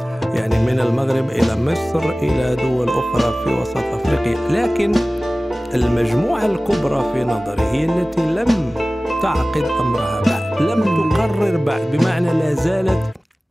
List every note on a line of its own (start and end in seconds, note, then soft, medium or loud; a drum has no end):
0.00 0.48 B2 medium
0.00 0.14 E4 medium
0.00 0.49 E4 medium
0.00 0.14 A4 soft
0.00 0.49 A4 medium
0.00 0.48 C5 medium
0.00 0.15 D5 medium
0.21 0.43 E4 medium
0.21 0.44 A4 medium
0.21 0.44 C5 medium
0.21 floor tom medium
0.37 floor tom medium
0.50 1.37 A2 medium
0.50 0.81 A#3 medium
0.50 0.81 C#4 medium
0.50 0.73 E4 medium
0.50 0.81 F4 medium
0.50 0.73 A4 medium
0.50 0.80 A#4 medium
0.50 0.73 C5 medium
0.50 kick loud
0.50 ride medium
0.79 4.01 A3 medium
0.79 4.01 C4 medium
0.79 1.02 E4 medium
0.79 4.02 E4 medium
0.79 1.02 A4 medium
0.79 4.02 A4 medium
0.79 1.02 C5 medium
0.79 ride medium
1.09 1.32 E4 medium
1.09 1.32 A4 medium
1.09 1.32 C5 medium
1.09 ride medium
1.38 2.25 E2 loud
1.38 1.61 E4 medium
1.38 1.61 A4 medium
1.38 1.61 C5 medium
1.38 snare loud
1.38 ride medium
1.68 1.91 E4 soft
1.68 2.01 G4 medium
1.68 1.91 A4 soft
1.68 1.91 D5 medium
1.68 ride medium
1.98 2.20 E4 medium
1.98 2.21 A4 soft
1.98 2.21 D5 medium
1.98 snare soft
1.98 ride medium
2.02 2.55 A4 medium
2.27 3.13 A1 medium
2.27 2.50 E4 medium
2.27 2.50 A4 soft
2.27 2.50 C5 medium
2.27 kick medium
2.27 ride medium
2.57 2.79 E4 soft
2.57 2.79 A4 soft
2.57 2.66 A4 medium
2.57 2.79 C5 medium
2.57 ride medium
2.86 3.09 E4 soft
2.86 3.09 A4 soft
2.86 3.09 C5 soft
2.86 3.17 C5 medium
2.86 ride medium
3.15 4.01 C2 medium
3.15 3.38 E4 medium
3.15 3.38 A4 soft
3.15 3.38 C5 medium
3.15 3.48 D5 medium
3.15 snare loud
3.15 ride medium
3.46 3.68 E4 soft
3.46 3.68 A4 soft
3.46 3.76 A4 medium
3.46 3.68 C5 medium
3.46 ride medium
3.75 3.97 E4 medium
3.75 4.06 G4 medium
3.75 3.97 A4 soft
3.75 3.97 B4 medium
3.75 snare soft
3.75 ride medium
4.03 4.90 D2 medium
4.03 4.33 A#3 medium
4.03 4.33 D#4 medium
4.03 4.26 F4 medium
4.03 4.33 F#4 medium
4.03 4.27 A4 medium
4.03 4.33 A#4 medium
4.03 4.27 D5 medium
4.03 kick loud
4.03 ride medium
4.08 6.38 F4 medium
4.34 7.54 A3 medium
4.34 7.55 D4 medium
4.34 4.56 F4 medium
4.34 7.55 F4 medium
4.34 7.55 A4 medium
4.34 4.56 A4 soft
4.34 4.56 D5 medium
4.34 ride medium
4.64 4.86 F4 medium
4.64 4.86 A4 soft
4.64 4.86 E5 medium
4.64 ride medium
4.92 5.78 B1 medium
4.92 5.15 F4 medium
4.92 5.15 A4 medium
4.92 5.15 D5 medium
4.92 snare loud
4.92 ride medium
5.21 5.44 F4 medium
5.21 5.44 A4 medium
5.21 5.44 D5 medium
5.21 ride medium
5.50 5.73 F4 medium
5.50 5.73 A4 medium
5.50 5.73 B4 medium
5.50 ride medium
5.55 snare soft
5.81 6.67 A1 medium
5.81 6.04 F4 medium
5.81 6.03 A4 medium
5.81 6.03 D5 medium
5.81 kick loud
5.81 ride medium
6.09 6.32 F4 medium
6.09 6.32 A4 medium
6.09 6.33 D5 medium
6.09 ride medium
6.40 6.62 F4 medium
6.40 6.63 A4 medium
6.40 6.63 B4 medium
6.40 ride medium
6.69 7.55 G1 medium
6.69 6.91 F4 medium
6.69 6.92 A4 medium
6.69 6.92 D5 medium
6.69 ride medium
6.73 snare loud
6.98 7.21 F4 medium
6.98 7.21 A4 medium
6.98 7.21 D5 medium
6.98 7.26 A5 soft
6.98 ride soft
7.28 7.50 F4 medium
7.28 7.50 A4 medium
7.28 7.50 F5 medium
7.28 ride soft
7.56 8.43 A1 medium
7.56 7.86 A#3 medium
7.56 7.86 C#4 medium
7.56 7.80 E4 medium
7.56 7.86 F4 medium
7.56 7.80 A4 medium
7.56 7.87 A#4 medium
7.56 7.80 C5 medium
7.56 kick loud
7.56 ride medium
7.85 11.07 A3 medium
7.85 11.07 C4 medium
7.85 11.07 E4 medium
7.85 8.10 E4 medium
7.85 11.07 A4 medium
7.85 8.10 A4 medium
7.85 8.10 C5 medium
7.85 ride medium
8.16 8.38 E4 medium
8.16 8.39 A4 medium
8.16 8.39 C5 medium
8.16 ride medium
8.45 9.31 B1 medium
8.45 8.68 E4 medium
8.45 8.68 A4 medium
8.45 8.68 B4 medium
8.45 snare loud
8.45 ride medium
8.75 8.97 E4 medium
8.75 8.98 A4 soft
8.75 8.98 C5 medium
8.75 ride medium
8.80 9.08 A4 medium
9.04 9.26 E4 medium
9.04 9.27 A4 medium
9.04 9.27 C5 medium
9.04 ride medium
9.08 9.60 C5 medium
9.08 snare soft
9.33 10.20 C2 medium
9.33 9.56 E4 soft
9.33 9.56 A4 soft
9.33 9.57 B4 medium
9.33 kick loud
9.33 ride medium
9.60 9.85 E4 medium
9.60 9.86 A4 soft
9.60 9.66 B4 medium
9.60 9.86 C5 medium
9.65 ride medium
9.69 9.94 C5 medium
9.93 10.15 E4 medium
9.93 10.16 A4 medium
9.93 10.16 B4 medium
9.93 ride medium
9.98 10.26 D5 medium
10.21 11.07 G2 medium
10.21 10.44 E4 medium
10.21 10.44 A4 soft
10.21 10.45 B4 medium
10.21 ride medium
10.26 10.55 E5 loud
10.26 snare loud
10.51 10.74 E4 soft
10.51 10.74 A4 soft
10.51 10.74 C5 medium
10.51 ride medium
10.57 10.85 D5 medium
10.81 11.03 E4 medium
10.81 11.03 A4 soft
10.81 11.03 C5 medium
10.81 snare soft
10.81 ride medium
10.87 11.14 C5 medium
11.10 11.96 A2 medium
11.10 11.33 E4 medium
11.10 13.13 E4 medium
11.10 13.13 A4 medium
11.10 11.33 A4 medium
11.10 13.13 A4 medium
11.10 11.33 C5 medium
11.10 13.13 C5 medium
11.10 kick loud
11.10 ride medium
11.39 11.62 E4 medium
11.39 11.62 A4 soft
11.39 11.62 C5 medium
11.39 ride soft
11.69 11.92 E4 medium
11.69 11.91 A4 medium
11.69 11.92 C5 medium
11.69 ride medium
11.98 12.84 B2 medium
11.98 12.21 E4 medium
11.98 12.21 A4 medium
11.98 12.21 C5 medium
11.98 snare loud
11.98 ride medium
12.28 12.50 E4 medium
12.28 12.50 A4 medium
12.28 12.50 C5 medium
12.28 ride medium
12.56 12.79 E4 medium
12.56 12.80 A4 medium
12.56 12.80 B4 medium
12.56 kick medium
12.56 ride medium
12.60 snare soft
12.87 13.13 A2 medium
12.87 13.09 E4 medium
12.87 13.10 A4 medium
12.87 13.10 C5 medium
12.87 kick medium
12.87 ride medium